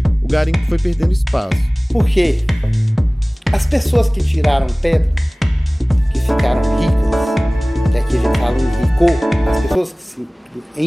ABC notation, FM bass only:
X:1
M:4/4
L:1/16
Q:"Swing 16ths" 1/4=123
K:Bm
V:1 name="FM bass" clef=bass
z2 B,,,3 F,,,3 B,,,3 z B,,,3 B,,, | z2 A,,,3 A,,3 A,,,3 z D,,3 D,, | z2 D,,3 D,,,3 D,,3 z D,,3 B,,,- | B,,,2 B,,,3 F,,,3 B,,,3 z B,,,3 B,,, |
z2 B,,,3 F,,,3 B,,,3 z B,,,3 B,,, |]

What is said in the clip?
o garimpo foi perdendo espaço. Por quê? As pessoas que tiraram pedra, que ficaram ricas, que aqui a gente fala enricou, as pessoas que se